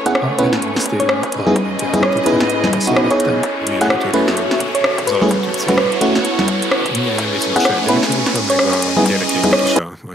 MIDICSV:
0, 0, Header, 1, 7, 480
1, 0, Start_track
1, 0, Tempo, 468750
1, 1597, Time_signature, 4, 2, 24, 8
1, 10024, End_track
2, 0, Start_track
2, 0, Title_t, "Synth pluck"
2, 0, Program_c, 0, 84
2, 62, Note_on_c, 0, 78, 88
2, 177, Note_off_c, 0, 78, 0
2, 1022, Note_on_c, 0, 73, 90
2, 1137, Note_off_c, 0, 73, 0
2, 2074, Note_on_c, 0, 73, 89
2, 2235, Note_off_c, 0, 73, 0
2, 2317, Note_on_c, 0, 71, 92
2, 2797, Note_off_c, 0, 71, 0
2, 3185, Note_on_c, 0, 73, 95
2, 3518, Note_off_c, 0, 73, 0
2, 3904, Note_on_c, 0, 78, 89
2, 4018, Note_off_c, 0, 78, 0
2, 4861, Note_on_c, 0, 73, 92
2, 4977, Note_off_c, 0, 73, 0
2, 5192, Note_on_c, 0, 71, 89
2, 5288, Note_off_c, 0, 71, 0
2, 5340, Note_on_c, 0, 71, 80
2, 5402, Note_off_c, 0, 71, 0
2, 5819, Note_on_c, 0, 71, 86
2, 5881, Note_off_c, 0, 71, 0
2, 5912, Note_on_c, 0, 71, 79
2, 6008, Note_off_c, 0, 71, 0
2, 7742, Note_on_c, 0, 78, 95
2, 7857, Note_off_c, 0, 78, 0
2, 8702, Note_on_c, 0, 73, 93
2, 8817, Note_off_c, 0, 73, 0
2, 9755, Note_on_c, 0, 73, 93
2, 9915, Note_off_c, 0, 73, 0
2, 10024, End_track
3, 0, Start_track
3, 0, Title_t, "Violin section"
3, 0, Program_c, 1, 48
3, 0, Note_on_c, 1, 57, 86
3, 0, Note_on_c, 1, 61, 84
3, 0, Note_on_c, 1, 68, 80
3, 0, Note_on_c, 1, 71, 79
3, 0, Note_on_c, 1, 73, 94
3, 1323, Note_off_c, 1, 73, 0
3, 1339, Note_off_c, 1, 57, 0
3, 1354, Note_on_c, 1, 75, 93
3, 3477, Note_off_c, 1, 71, 0
3, 3494, Note_off_c, 1, 75, 0
3, 3516, Note_on_c, 1, 69, 80
3, 3517, Note_on_c, 1, 73, 93
3, 5395, Note_off_c, 1, 68, 0
3, 5435, Note_on_c, 1, 66, 79
3, 5437, Note_on_c, 1, 59, 87
3, 7316, Note_off_c, 1, 61, 0
3, 7318, Note_off_c, 1, 69, 0
3, 7337, Note_off_c, 1, 66, 0
3, 7338, Note_off_c, 1, 59, 0
3, 7353, Note_on_c, 1, 61, 82
3, 7354, Note_on_c, 1, 57, 86
3, 7354, Note_on_c, 1, 68, 82
3, 7354, Note_on_c, 1, 71, 80
3, 8996, Note_off_c, 1, 73, 0
3, 9019, Note_off_c, 1, 57, 0
3, 9019, Note_off_c, 1, 71, 0
3, 9039, Note_on_c, 1, 75, 96
3, 9040, Note_on_c, 1, 71, 80
3, 10024, Note_off_c, 1, 61, 0
3, 10024, Note_off_c, 1, 68, 0
3, 10024, Note_off_c, 1, 71, 0
3, 10024, Note_off_c, 1, 75, 0
3, 10024, End_track
4, 0, Start_track
4, 0, Title_t, "Ambient pad"
4, 0, Program_c, 2, 92
4, 0, Note_on_c, 2, 61, 85
4, 0, Note_on_c, 2, 64, 72
4, 0, Note_on_c, 2, 71, 88
4, 96, Note_on_c, 2, 57, 70
4, 358, Note_off_c, 2, 64, 0
4, 358, Note_off_c, 2, 71, 0
4, 441, Note_on_c, 2, 80, 92
4, 1358, Note_off_c, 2, 57, 0
4, 1586, Note_on_c, 2, 83, 85
4, 1829, Note_on_c, 2, 64, 76
4, 2071, Note_on_c, 2, 75, 75
4, 2204, Note_off_c, 2, 80, 0
4, 3513, Note_on_c, 2, 66, 82
4, 3514, Note_off_c, 2, 75, 0
4, 3756, Note_on_c, 2, 76, 89
4, 4138, Note_off_c, 2, 61, 0
4, 4294, Note_off_c, 2, 64, 0
4, 4295, Note_off_c, 2, 83, 0
4, 5437, Note_on_c, 2, 64, 88
4, 6013, Note_on_c, 2, 71, 79
4, 6130, Note_off_c, 2, 66, 0
4, 6216, Note_off_c, 2, 76, 0
4, 7353, Note_on_c, 2, 61, 70
4, 7483, Note_on_c, 2, 57, 73
4, 8038, Note_off_c, 2, 71, 0
4, 8040, Note_off_c, 2, 64, 0
4, 8117, Note_on_c, 2, 80, 73
4, 9034, Note_off_c, 2, 57, 0
4, 9187, Note_on_c, 2, 64, 73
4, 9920, Note_off_c, 2, 80, 0
4, 10024, Note_off_c, 2, 61, 0
4, 10024, Note_off_c, 2, 64, 0
4, 10024, End_track
5, 0, Start_track
5, 0, Title_t, "FM electric piano"
5, 0, Program_c, 3, 5
5, 61, Note_on_c, 3, 59, 78
5, 61, Note_on_c, 3, 61, 72
5, 61, Note_on_c, 3, 68, 89
5, 62, Note_on_c, 3, 64, 74
5, 142, Note_off_c, 3, 61, 0
5, 143, Note_off_c, 3, 59, 0
5, 143, Note_off_c, 3, 64, 0
5, 143, Note_off_c, 3, 68, 0
5, 396, Note_on_c, 3, 59, 77
5, 396, Note_on_c, 3, 61, 71
5, 396, Note_on_c, 3, 64, 73
5, 396, Note_on_c, 3, 71, 84
5, 521, Note_off_c, 3, 59, 0
5, 521, Note_off_c, 3, 61, 0
5, 521, Note_off_c, 3, 64, 0
5, 521, Note_off_c, 3, 71, 0
5, 1501, Note_on_c, 3, 59, 83
5, 1501, Note_on_c, 3, 63, 72
5, 1501, Note_on_c, 3, 64, 76
5, 1501, Note_on_c, 3, 68, 92
5, 1582, Note_off_c, 3, 59, 0
5, 1582, Note_off_c, 3, 63, 0
5, 1582, Note_off_c, 3, 64, 0
5, 1582, Note_off_c, 3, 68, 0
5, 1981, Note_on_c, 3, 59, 83
5, 1981, Note_on_c, 3, 63, 77
5, 1981, Note_on_c, 3, 64, 79
5, 1981, Note_on_c, 3, 68, 92
5, 2062, Note_off_c, 3, 59, 0
5, 2062, Note_off_c, 3, 63, 0
5, 2062, Note_off_c, 3, 64, 0
5, 2062, Note_off_c, 3, 68, 0
5, 2314, Note_on_c, 3, 68, 92
5, 2315, Note_on_c, 3, 59, 81
5, 2315, Note_on_c, 3, 63, 77
5, 2315, Note_on_c, 3, 64, 75
5, 2496, Note_off_c, 3, 59, 0
5, 2496, Note_off_c, 3, 68, 0
5, 2497, Note_off_c, 3, 63, 0
5, 2497, Note_off_c, 3, 64, 0
5, 2941, Note_on_c, 3, 59, 80
5, 2941, Note_on_c, 3, 63, 74
5, 2941, Note_on_c, 3, 64, 72
5, 2941, Note_on_c, 3, 66, 87
5, 3147, Note_off_c, 3, 59, 0
5, 3147, Note_off_c, 3, 63, 0
5, 3147, Note_off_c, 3, 64, 0
5, 3147, Note_off_c, 3, 66, 0
5, 3180, Note_on_c, 3, 59, 76
5, 3181, Note_on_c, 3, 63, 69
5, 3181, Note_on_c, 3, 64, 68
5, 3181, Note_on_c, 3, 68, 82
5, 3504, Note_off_c, 3, 59, 0
5, 3505, Note_off_c, 3, 63, 0
5, 3505, Note_off_c, 3, 64, 0
5, 3505, Note_off_c, 3, 68, 0
5, 3902, Note_on_c, 3, 57, 81
5, 3902, Note_on_c, 3, 61, 77
5, 3902, Note_on_c, 3, 64, 78
5, 3902, Note_on_c, 3, 68, 91
5, 3983, Note_off_c, 3, 57, 0
5, 3983, Note_off_c, 3, 61, 0
5, 3983, Note_off_c, 3, 64, 0
5, 3983, Note_off_c, 3, 68, 0
5, 4236, Note_on_c, 3, 57, 78
5, 4236, Note_on_c, 3, 61, 74
5, 4236, Note_on_c, 3, 71, 85
5, 4237, Note_on_c, 3, 64, 72
5, 4361, Note_off_c, 3, 57, 0
5, 4361, Note_off_c, 3, 61, 0
5, 4361, Note_off_c, 3, 71, 0
5, 4362, Note_off_c, 3, 64, 0
5, 5343, Note_on_c, 3, 57, 84
5, 5343, Note_on_c, 3, 61, 79
5, 5343, Note_on_c, 3, 64, 79
5, 5343, Note_on_c, 3, 68, 92
5, 5423, Note_off_c, 3, 57, 0
5, 5423, Note_off_c, 3, 64, 0
5, 5423, Note_off_c, 3, 68, 0
5, 5424, Note_off_c, 3, 61, 0
5, 5823, Note_on_c, 3, 66, 91
5, 5824, Note_on_c, 3, 57, 86
5, 5824, Note_on_c, 3, 61, 78
5, 5824, Note_on_c, 3, 64, 78
5, 5903, Note_off_c, 3, 66, 0
5, 5904, Note_off_c, 3, 57, 0
5, 5904, Note_off_c, 3, 61, 0
5, 5904, Note_off_c, 3, 64, 0
5, 6156, Note_on_c, 3, 66, 94
5, 6157, Note_on_c, 3, 57, 84
5, 6157, Note_on_c, 3, 61, 79
5, 6157, Note_on_c, 3, 64, 79
5, 6337, Note_off_c, 3, 61, 0
5, 6337, Note_off_c, 3, 64, 0
5, 6337, Note_off_c, 3, 66, 0
5, 6338, Note_off_c, 3, 57, 0
5, 7741, Note_on_c, 3, 59, 84
5, 7741, Note_on_c, 3, 61, 77
5, 7741, Note_on_c, 3, 64, 80
5, 7741, Note_on_c, 3, 68, 94
5, 7822, Note_off_c, 3, 61, 0
5, 7822, Note_off_c, 3, 64, 0
5, 7822, Note_off_c, 3, 68, 0
5, 7823, Note_off_c, 3, 59, 0
5, 8076, Note_on_c, 3, 59, 78
5, 8076, Note_on_c, 3, 61, 74
5, 8076, Note_on_c, 3, 64, 72
5, 8076, Note_on_c, 3, 71, 90
5, 8201, Note_off_c, 3, 59, 0
5, 8201, Note_off_c, 3, 61, 0
5, 8201, Note_off_c, 3, 64, 0
5, 8201, Note_off_c, 3, 71, 0
5, 9181, Note_on_c, 3, 59, 86
5, 9181, Note_on_c, 3, 63, 77
5, 9181, Note_on_c, 3, 64, 78
5, 9181, Note_on_c, 3, 68, 95
5, 9262, Note_off_c, 3, 59, 0
5, 9262, Note_off_c, 3, 63, 0
5, 9262, Note_off_c, 3, 64, 0
5, 9262, Note_off_c, 3, 68, 0
5, 9661, Note_on_c, 3, 59, 89
5, 9661, Note_on_c, 3, 63, 79
5, 9661, Note_on_c, 3, 64, 78
5, 9661, Note_on_c, 3, 68, 100
5, 9742, Note_off_c, 3, 59, 0
5, 9742, Note_off_c, 3, 63, 0
5, 9742, Note_off_c, 3, 64, 0
5, 9742, Note_off_c, 3, 68, 0
5, 10024, End_track
6, 0, Start_track
6, 0, Title_t, "Riser"
6, 0, Program_c, 4, 103
6, 0, Note_on_c, 4, 60, 81
6, 10024, Note_off_c, 4, 60, 0
6, 10024, End_track
7, 0, Start_track
7, 0, Title_t, "Drums"
7, 60, Note_on_c, 9, 42, 63
7, 63, Note_on_c, 9, 36, 111
7, 154, Note_on_c, 9, 37, 124
7, 163, Note_off_c, 9, 42, 0
7, 165, Note_off_c, 9, 36, 0
7, 257, Note_off_c, 9, 37, 0
7, 395, Note_on_c, 9, 42, 88
7, 497, Note_off_c, 9, 42, 0
7, 541, Note_on_c, 9, 38, 58
7, 637, Note_on_c, 9, 42, 62
7, 643, Note_off_c, 9, 38, 0
7, 739, Note_off_c, 9, 42, 0
7, 783, Note_on_c, 9, 38, 53
7, 877, Note_on_c, 9, 36, 60
7, 877, Note_on_c, 9, 42, 101
7, 885, Note_off_c, 9, 38, 0
7, 979, Note_off_c, 9, 36, 0
7, 979, Note_off_c, 9, 42, 0
7, 1023, Note_on_c, 9, 42, 62
7, 1115, Note_on_c, 9, 37, 125
7, 1125, Note_off_c, 9, 42, 0
7, 1218, Note_off_c, 9, 37, 0
7, 1262, Note_on_c, 9, 36, 108
7, 1262, Note_on_c, 9, 42, 49
7, 1355, Note_off_c, 9, 42, 0
7, 1355, Note_on_c, 9, 42, 87
7, 1365, Note_off_c, 9, 36, 0
7, 1457, Note_off_c, 9, 42, 0
7, 1501, Note_on_c, 9, 63, 79
7, 1596, Note_on_c, 9, 36, 120
7, 1596, Note_on_c, 9, 42, 65
7, 1604, Note_off_c, 9, 63, 0
7, 1699, Note_off_c, 9, 36, 0
7, 1699, Note_off_c, 9, 42, 0
7, 1837, Note_on_c, 9, 42, 98
7, 1939, Note_off_c, 9, 42, 0
7, 1982, Note_on_c, 9, 36, 107
7, 1983, Note_on_c, 9, 42, 62
7, 1983, Note_on_c, 9, 63, 67
7, 2077, Note_on_c, 9, 37, 122
7, 2084, Note_off_c, 9, 36, 0
7, 2086, Note_off_c, 9, 42, 0
7, 2086, Note_off_c, 9, 63, 0
7, 2179, Note_off_c, 9, 37, 0
7, 2222, Note_on_c, 9, 42, 35
7, 2316, Note_off_c, 9, 42, 0
7, 2316, Note_on_c, 9, 42, 88
7, 2418, Note_off_c, 9, 42, 0
7, 2463, Note_on_c, 9, 38, 57
7, 2556, Note_on_c, 9, 42, 63
7, 2565, Note_off_c, 9, 38, 0
7, 2658, Note_off_c, 9, 42, 0
7, 2701, Note_on_c, 9, 38, 50
7, 2701, Note_on_c, 9, 63, 84
7, 2795, Note_on_c, 9, 42, 96
7, 2796, Note_on_c, 9, 36, 103
7, 2803, Note_off_c, 9, 38, 0
7, 2803, Note_off_c, 9, 63, 0
7, 2898, Note_off_c, 9, 42, 0
7, 2899, Note_off_c, 9, 36, 0
7, 2942, Note_on_c, 9, 42, 63
7, 3035, Note_on_c, 9, 37, 125
7, 3044, Note_off_c, 9, 42, 0
7, 3138, Note_off_c, 9, 37, 0
7, 3180, Note_on_c, 9, 42, 50
7, 3182, Note_on_c, 9, 36, 62
7, 3276, Note_off_c, 9, 42, 0
7, 3276, Note_on_c, 9, 42, 86
7, 3284, Note_off_c, 9, 36, 0
7, 3378, Note_off_c, 9, 42, 0
7, 3515, Note_on_c, 9, 42, 67
7, 3516, Note_on_c, 9, 36, 114
7, 3617, Note_off_c, 9, 42, 0
7, 3618, Note_off_c, 9, 36, 0
7, 3755, Note_on_c, 9, 42, 99
7, 3857, Note_off_c, 9, 42, 0
7, 3901, Note_on_c, 9, 42, 66
7, 3902, Note_on_c, 9, 36, 105
7, 3996, Note_on_c, 9, 37, 121
7, 4004, Note_off_c, 9, 42, 0
7, 4005, Note_off_c, 9, 36, 0
7, 4098, Note_off_c, 9, 37, 0
7, 4235, Note_on_c, 9, 42, 90
7, 4337, Note_off_c, 9, 42, 0
7, 4381, Note_on_c, 9, 38, 56
7, 4473, Note_on_c, 9, 42, 67
7, 4484, Note_off_c, 9, 38, 0
7, 4576, Note_off_c, 9, 42, 0
7, 4621, Note_on_c, 9, 38, 49
7, 4715, Note_on_c, 9, 42, 103
7, 4716, Note_on_c, 9, 36, 60
7, 4723, Note_off_c, 9, 38, 0
7, 4817, Note_off_c, 9, 42, 0
7, 4818, Note_off_c, 9, 36, 0
7, 4862, Note_on_c, 9, 42, 65
7, 4957, Note_on_c, 9, 37, 123
7, 4965, Note_off_c, 9, 42, 0
7, 5059, Note_off_c, 9, 37, 0
7, 5102, Note_on_c, 9, 36, 106
7, 5103, Note_on_c, 9, 42, 52
7, 5196, Note_off_c, 9, 42, 0
7, 5196, Note_on_c, 9, 42, 90
7, 5204, Note_off_c, 9, 36, 0
7, 5298, Note_off_c, 9, 42, 0
7, 5342, Note_on_c, 9, 63, 79
7, 5436, Note_on_c, 9, 36, 111
7, 5437, Note_on_c, 9, 42, 71
7, 5444, Note_off_c, 9, 63, 0
7, 5538, Note_off_c, 9, 36, 0
7, 5539, Note_off_c, 9, 42, 0
7, 5675, Note_on_c, 9, 42, 103
7, 5778, Note_off_c, 9, 42, 0
7, 5821, Note_on_c, 9, 42, 69
7, 5821, Note_on_c, 9, 63, 62
7, 5822, Note_on_c, 9, 36, 104
7, 5915, Note_on_c, 9, 37, 112
7, 5923, Note_off_c, 9, 42, 0
7, 5923, Note_off_c, 9, 63, 0
7, 5924, Note_off_c, 9, 36, 0
7, 6017, Note_off_c, 9, 37, 0
7, 6062, Note_on_c, 9, 42, 38
7, 6157, Note_off_c, 9, 42, 0
7, 6157, Note_on_c, 9, 42, 94
7, 6259, Note_off_c, 9, 42, 0
7, 6301, Note_on_c, 9, 38, 53
7, 6397, Note_on_c, 9, 42, 71
7, 6404, Note_off_c, 9, 38, 0
7, 6499, Note_off_c, 9, 42, 0
7, 6542, Note_on_c, 9, 38, 50
7, 6542, Note_on_c, 9, 63, 78
7, 6635, Note_on_c, 9, 42, 104
7, 6636, Note_on_c, 9, 36, 103
7, 6645, Note_off_c, 9, 38, 0
7, 6645, Note_off_c, 9, 63, 0
7, 6737, Note_off_c, 9, 42, 0
7, 6738, Note_off_c, 9, 36, 0
7, 6783, Note_on_c, 9, 42, 67
7, 6876, Note_on_c, 9, 37, 114
7, 6885, Note_off_c, 9, 42, 0
7, 6978, Note_off_c, 9, 37, 0
7, 7022, Note_on_c, 9, 36, 59
7, 7022, Note_on_c, 9, 42, 53
7, 7116, Note_off_c, 9, 42, 0
7, 7116, Note_on_c, 9, 42, 93
7, 7124, Note_off_c, 9, 36, 0
7, 7218, Note_off_c, 9, 42, 0
7, 7356, Note_on_c, 9, 36, 114
7, 7357, Note_on_c, 9, 42, 70
7, 7458, Note_off_c, 9, 36, 0
7, 7460, Note_off_c, 9, 42, 0
7, 7597, Note_on_c, 9, 42, 110
7, 7699, Note_off_c, 9, 42, 0
7, 7742, Note_on_c, 9, 36, 100
7, 7743, Note_on_c, 9, 42, 69
7, 7835, Note_on_c, 9, 37, 117
7, 7844, Note_off_c, 9, 36, 0
7, 7845, Note_off_c, 9, 42, 0
7, 7937, Note_off_c, 9, 37, 0
7, 8074, Note_on_c, 9, 42, 98
7, 8177, Note_off_c, 9, 42, 0
7, 8222, Note_on_c, 9, 38, 56
7, 8315, Note_on_c, 9, 42, 73
7, 8324, Note_off_c, 9, 38, 0
7, 8418, Note_off_c, 9, 42, 0
7, 8462, Note_on_c, 9, 38, 51
7, 8556, Note_on_c, 9, 36, 58
7, 8556, Note_on_c, 9, 42, 104
7, 8565, Note_off_c, 9, 38, 0
7, 8658, Note_off_c, 9, 36, 0
7, 8658, Note_off_c, 9, 42, 0
7, 8702, Note_on_c, 9, 42, 69
7, 8796, Note_on_c, 9, 37, 118
7, 8804, Note_off_c, 9, 42, 0
7, 8898, Note_off_c, 9, 37, 0
7, 8941, Note_on_c, 9, 36, 99
7, 8942, Note_on_c, 9, 42, 55
7, 9035, Note_off_c, 9, 42, 0
7, 9035, Note_on_c, 9, 42, 96
7, 9044, Note_off_c, 9, 36, 0
7, 9138, Note_off_c, 9, 42, 0
7, 9181, Note_on_c, 9, 63, 72
7, 9275, Note_on_c, 9, 36, 115
7, 9276, Note_on_c, 9, 42, 71
7, 9283, Note_off_c, 9, 63, 0
7, 9378, Note_off_c, 9, 36, 0
7, 9378, Note_off_c, 9, 42, 0
7, 9515, Note_on_c, 9, 42, 110
7, 9618, Note_off_c, 9, 42, 0
7, 9661, Note_on_c, 9, 36, 106
7, 9662, Note_on_c, 9, 42, 67
7, 9662, Note_on_c, 9, 63, 59
7, 9757, Note_on_c, 9, 37, 119
7, 9764, Note_off_c, 9, 36, 0
7, 9764, Note_off_c, 9, 42, 0
7, 9764, Note_off_c, 9, 63, 0
7, 9859, Note_off_c, 9, 37, 0
7, 9901, Note_on_c, 9, 42, 37
7, 10004, Note_off_c, 9, 42, 0
7, 10024, End_track
0, 0, End_of_file